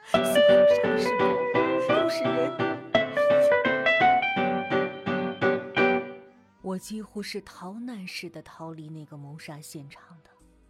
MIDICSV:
0, 0, Header, 1, 3, 480
1, 0, Start_track
1, 0, Key_signature, 1, "major"
1, 0, Tempo, 351906
1, 194, Time_signature, 4, 2, 24, 8
1, 11128, End_track
2, 0, Start_track
2, 0, Title_t, "Electric slide guitar"
2, 0, Program_c, 0, 29
2, 193, Note_on_c, 0, 76, 93
2, 478, Note_off_c, 0, 76, 0
2, 484, Note_on_c, 0, 74, 102
2, 962, Note_on_c, 0, 71, 76
2, 979, Note_off_c, 0, 74, 0
2, 1140, Note_on_c, 0, 69, 81
2, 1152, Note_off_c, 0, 71, 0
2, 1435, Note_off_c, 0, 69, 0
2, 1440, Note_on_c, 0, 71, 88
2, 2111, Note_off_c, 0, 71, 0
2, 2116, Note_on_c, 0, 72, 90
2, 2586, Note_on_c, 0, 76, 74
2, 2604, Note_off_c, 0, 72, 0
2, 3488, Note_off_c, 0, 76, 0
2, 4020, Note_on_c, 0, 76, 82
2, 4100, Note_off_c, 0, 76, 0
2, 4319, Note_on_c, 0, 74, 75
2, 4796, Note_on_c, 0, 71, 71
2, 4813, Note_off_c, 0, 74, 0
2, 4967, Note_off_c, 0, 71, 0
2, 4975, Note_on_c, 0, 72, 89
2, 5266, Note_on_c, 0, 76, 95
2, 5276, Note_off_c, 0, 72, 0
2, 5460, Note_off_c, 0, 76, 0
2, 5477, Note_on_c, 0, 78, 92
2, 5756, Note_off_c, 0, 78, 0
2, 5762, Note_on_c, 0, 79, 99
2, 7332, Note_off_c, 0, 79, 0
2, 7865, Note_on_c, 0, 79, 82
2, 8143, Note_off_c, 0, 79, 0
2, 11128, End_track
3, 0, Start_track
3, 0, Title_t, "Hollow-body jazz guitar"
3, 0, Program_c, 1, 26
3, 193, Note_on_c, 1, 43, 51
3, 198, Note_on_c, 1, 50, 58
3, 200, Note_on_c, 1, 54, 55
3, 201, Note_on_c, 1, 59, 63
3, 202, Note_on_c, 1, 62, 55
3, 207, Note_on_c, 1, 67, 65
3, 481, Note_off_c, 1, 43, 0
3, 483, Note_off_c, 1, 50, 0
3, 484, Note_off_c, 1, 54, 0
3, 485, Note_off_c, 1, 59, 0
3, 485, Note_off_c, 1, 62, 0
3, 488, Note_off_c, 1, 67, 0
3, 657, Note_on_c, 1, 43, 65
3, 662, Note_on_c, 1, 50, 65
3, 665, Note_on_c, 1, 54, 69
3, 665, Note_on_c, 1, 59, 76
3, 671, Note_on_c, 1, 67, 78
3, 674, Note_on_c, 1, 62, 70
3, 817, Note_off_c, 1, 43, 0
3, 819, Note_off_c, 1, 50, 0
3, 820, Note_off_c, 1, 54, 0
3, 821, Note_off_c, 1, 59, 0
3, 823, Note_off_c, 1, 67, 0
3, 825, Note_off_c, 1, 62, 0
3, 1140, Note_on_c, 1, 43, 59
3, 1144, Note_on_c, 1, 50, 64
3, 1146, Note_on_c, 1, 54, 61
3, 1150, Note_on_c, 1, 62, 63
3, 1152, Note_on_c, 1, 67, 57
3, 1153, Note_on_c, 1, 59, 65
3, 1432, Note_off_c, 1, 43, 0
3, 1434, Note_off_c, 1, 50, 0
3, 1435, Note_off_c, 1, 54, 0
3, 1437, Note_off_c, 1, 62, 0
3, 1438, Note_off_c, 1, 67, 0
3, 1439, Note_off_c, 1, 59, 0
3, 1626, Note_on_c, 1, 50, 64
3, 1627, Note_on_c, 1, 43, 68
3, 1627, Note_on_c, 1, 59, 82
3, 1629, Note_on_c, 1, 54, 69
3, 1631, Note_on_c, 1, 62, 91
3, 1637, Note_on_c, 1, 67, 76
3, 1779, Note_off_c, 1, 43, 0
3, 1779, Note_off_c, 1, 50, 0
3, 1779, Note_off_c, 1, 59, 0
3, 1781, Note_off_c, 1, 54, 0
3, 1781, Note_off_c, 1, 62, 0
3, 1784, Note_off_c, 1, 67, 0
3, 2101, Note_on_c, 1, 48, 61
3, 2109, Note_on_c, 1, 52, 68
3, 2112, Note_on_c, 1, 62, 63
3, 2117, Note_on_c, 1, 67, 70
3, 2391, Note_off_c, 1, 48, 0
3, 2395, Note_off_c, 1, 52, 0
3, 2397, Note_off_c, 1, 62, 0
3, 2399, Note_off_c, 1, 67, 0
3, 2569, Note_on_c, 1, 48, 66
3, 2579, Note_on_c, 1, 52, 69
3, 2581, Note_on_c, 1, 62, 71
3, 2587, Note_on_c, 1, 67, 72
3, 2729, Note_off_c, 1, 48, 0
3, 2734, Note_off_c, 1, 52, 0
3, 2735, Note_off_c, 1, 62, 0
3, 2738, Note_off_c, 1, 67, 0
3, 3059, Note_on_c, 1, 48, 55
3, 3063, Note_on_c, 1, 52, 55
3, 3070, Note_on_c, 1, 62, 59
3, 3070, Note_on_c, 1, 67, 61
3, 3349, Note_off_c, 1, 48, 0
3, 3351, Note_off_c, 1, 52, 0
3, 3354, Note_off_c, 1, 62, 0
3, 3355, Note_off_c, 1, 67, 0
3, 3531, Note_on_c, 1, 48, 69
3, 3532, Note_on_c, 1, 52, 72
3, 3541, Note_on_c, 1, 62, 76
3, 3542, Note_on_c, 1, 67, 81
3, 3689, Note_off_c, 1, 48, 0
3, 3689, Note_off_c, 1, 52, 0
3, 3694, Note_off_c, 1, 62, 0
3, 3695, Note_off_c, 1, 67, 0
3, 4015, Note_on_c, 1, 50, 66
3, 4016, Note_on_c, 1, 57, 62
3, 4019, Note_on_c, 1, 60, 66
3, 4025, Note_on_c, 1, 66, 67
3, 4032, Note_on_c, 1, 69, 69
3, 4307, Note_off_c, 1, 50, 0
3, 4307, Note_off_c, 1, 57, 0
3, 4309, Note_off_c, 1, 60, 0
3, 4312, Note_off_c, 1, 66, 0
3, 4315, Note_off_c, 1, 69, 0
3, 4498, Note_on_c, 1, 50, 69
3, 4501, Note_on_c, 1, 60, 68
3, 4504, Note_on_c, 1, 57, 69
3, 4504, Note_on_c, 1, 66, 77
3, 4510, Note_on_c, 1, 69, 63
3, 4652, Note_off_c, 1, 50, 0
3, 4654, Note_off_c, 1, 60, 0
3, 4655, Note_off_c, 1, 57, 0
3, 4655, Note_off_c, 1, 66, 0
3, 4658, Note_off_c, 1, 69, 0
3, 4982, Note_on_c, 1, 60, 67
3, 4983, Note_on_c, 1, 50, 60
3, 4987, Note_on_c, 1, 57, 56
3, 4989, Note_on_c, 1, 66, 65
3, 4989, Note_on_c, 1, 69, 63
3, 5271, Note_off_c, 1, 50, 0
3, 5271, Note_off_c, 1, 60, 0
3, 5273, Note_off_c, 1, 57, 0
3, 5274, Note_off_c, 1, 66, 0
3, 5274, Note_off_c, 1, 69, 0
3, 5456, Note_on_c, 1, 50, 78
3, 5460, Note_on_c, 1, 57, 74
3, 5465, Note_on_c, 1, 66, 81
3, 5466, Note_on_c, 1, 60, 83
3, 5470, Note_on_c, 1, 69, 89
3, 5611, Note_off_c, 1, 50, 0
3, 5614, Note_off_c, 1, 57, 0
3, 5616, Note_off_c, 1, 66, 0
3, 5617, Note_off_c, 1, 60, 0
3, 5619, Note_off_c, 1, 69, 0
3, 5951, Note_on_c, 1, 43, 61
3, 5951, Note_on_c, 1, 50, 59
3, 5956, Note_on_c, 1, 62, 65
3, 5957, Note_on_c, 1, 54, 65
3, 5959, Note_on_c, 1, 59, 61
3, 5965, Note_on_c, 1, 67, 65
3, 6236, Note_off_c, 1, 43, 0
3, 6236, Note_off_c, 1, 50, 0
3, 6239, Note_off_c, 1, 54, 0
3, 6239, Note_off_c, 1, 62, 0
3, 6240, Note_off_c, 1, 59, 0
3, 6243, Note_off_c, 1, 67, 0
3, 6415, Note_on_c, 1, 43, 67
3, 6424, Note_on_c, 1, 50, 76
3, 6425, Note_on_c, 1, 59, 72
3, 6426, Note_on_c, 1, 54, 67
3, 6432, Note_on_c, 1, 62, 79
3, 6434, Note_on_c, 1, 67, 74
3, 6572, Note_off_c, 1, 43, 0
3, 6577, Note_off_c, 1, 50, 0
3, 6577, Note_off_c, 1, 59, 0
3, 6578, Note_off_c, 1, 54, 0
3, 6581, Note_off_c, 1, 62, 0
3, 6581, Note_off_c, 1, 67, 0
3, 6903, Note_on_c, 1, 43, 48
3, 6907, Note_on_c, 1, 50, 54
3, 6911, Note_on_c, 1, 54, 57
3, 6914, Note_on_c, 1, 59, 54
3, 6915, Note_on_c, 1, 62, 65
3, 6917, Note_on_c, 1, 67, 64
3, 7193, Note_off_c, 1, 43, 0
3, 7195, Note_off_c, 1, 50, 0
3, 7197, Note_off_c, 1, 54, 0
3, 7198, Note_off_c, 1, 59, 0
3, 7199, Note_off_c, 1, 62, 0
3, 7200, Note_off_c, 1, 67, 0
3, 7385, Note_on_c, 1, 43, 72
3, 7387, Note_on_c, 1, 50, 79
3, 7389, Note_on_c, 1, 54, 77
3, 7389, Note_on_c, 1, 59, 68
3, 7392, Note_on_c, 1, 62, 82
3, 7397, Note_on_c, 1, 67, 82
3, 7539, Note_off_c, 1, 43, 0
3, 7540, Note_off_c, 1, 50, 0
3, 7540, Note_off_c, 1, 54, 0
3, 7540, Note_off_c, 1, 59, 0
3, 7542, Note_off_c, 1, 62, 0
3, 7544, Note_off_c, 1, 67, 0
3, 7862, Note_on_c, 1, 43, 69
3, 7872, Note_on_c, 1, 54, 72
3, 7873, Note_on_c, 1, 50, 77
3, 7880, Note_on_c, 1, 59, 81
3, 7884, Note_on_c, 1, 62, 80
3, 7888, Note_on_c, 1, 67, 85
3, 8103, Note_off_c, 1, 43, 0
3, 8108, Note_off_c, 1, 54, 0
3, 8109, Note_off_c, 1, 50, 0
3, 8112, Note_off_c, 1, 59, 0
3, 8114, Note_off_c, 1, 62, 0
3, 8117, Note_off_c, 1, 67, 0
3, 11128, End_track
0, 0, End_of_file